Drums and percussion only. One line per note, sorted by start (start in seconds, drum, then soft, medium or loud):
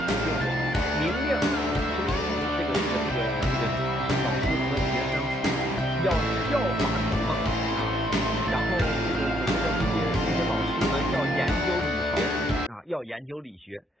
0.08 snare loud
0.08 crash medium
0.42 crash medium
0.75 kick loud
0.75 crash medium
1.08 crash medium
1.42 snare loud
1.42 crash medium
1.75 kick medium
1.75 crash medium
2.08 kick medium
2.08 crash medium
2.42 crash medium
2.74 snare loud
2.74 crash medium
3.09 crash medium
3.42 kick loud
3.42 crash medium
3.77 crash medium
4.09 snare loud
4.09 crash medium
4.43 kick medium
4.43 crash medium
4.77 kick medium
4.77 crash medium
5.12 crash medium
5.29 snare soft
5.44 snare loud
5.44 crash medium
5.79 crash medium
6.11 kick loud
6.11 crash medium
6.45 crash medium
6.79 snare loud
6.79 crash medium
7.12 kick medium
7.12 crash medium
7.30 snare soft
7.46 kick medium
7.46 crash medium
7.79 crash medium
8.12 snare loud
8.12 crash medium
8.46 crash medium
8.79 kick loud
8.79 crash medium
9.13 crash medium
9.47 snare loud
9.47 crash medium
9.80 kick medium
9.80 crash medium
10.14 kick medium
10.14 crash medium
10.48 crash medium
10.65 snare soft
10.81 snare loud
10.81 crash medium
11.15 crash medium
11.48 kick loud
11.48 crash medium
11.83 crash medium
12.16 snare loud
12.16 crash medium
12.49 kick medium
12.49 crash medium